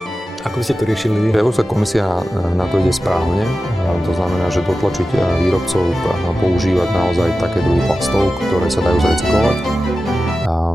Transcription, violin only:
0.06 0.28 B5 medium
0.27 0.46 A5 medium
0.46 0.67 G5 medium
0.67 0.75 F#5 medium
0.88 0.96 E5 medium
1.09 1.32 D5 medium
1.30 2.16 C5 medium
2.60 2.79 E4 medium
2.80 2.88 C5 medium
3.00 3.23 B4 medium
3.21 3.43 A4 medium
3.42 3.63 G4 medium
3.63 3.68 F4 medium
3.74 3.86 E4 medium
3.85 4.91 D4 medium
4.89 5.09 F4 medium
5.10 5.31 E4 medium
5.29 5.53 D5 medium
5.51 5.72 C5 medium
5.73 5.94 B4 medium
5.93 6.13 A4 medium
6.14 6.26 G4 medium
6.24 6.33 F4 medium
6.34 7.55 E4 loud
7.57 7.77 A4 medium
7.78 7.98 E5 medium
7.98 8.18 D5 loud
8.19 8.27 C5 medium
8.40 8.60 B4 loud
8.61 8.69 A4 medium
8.70 8.82 B4 medium
8.81 9.00 A4 loud
9.01 9.22 F#5 loud
9.23 9.43 E5 loud
9.43 9.51 D5 medium
9.64 9.72 C5 loud
9.86 9.96 B4 medium
9.96 10.08 A4 medium
10.07 10.29 G4 medium
10.27 10.46 E5 medium

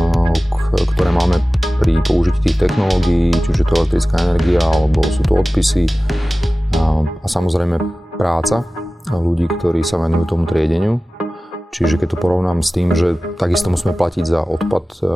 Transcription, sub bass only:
0.00 0.12 G#1 loud
0.14 0.98 G#1 loud
0.99 1.83 B1 medium
1.84 2.68 G#1 loud
2.90 3.53 F#1 medium
3.54 4.38 G#1 medium
4.39 5.23 B1 loud
5.25 6.08 G#1 loud
6.10 6.93 G#1 loud

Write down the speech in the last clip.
ktoré máme pri použití tých technológií, či už je to elektrická energia, alebo sú to odpisy a samozrejme práca ľudí, ktorí sa venujú tomu triedeniu. Čiže keď to porovnám s tým, že takisto musíme platiť za odpad,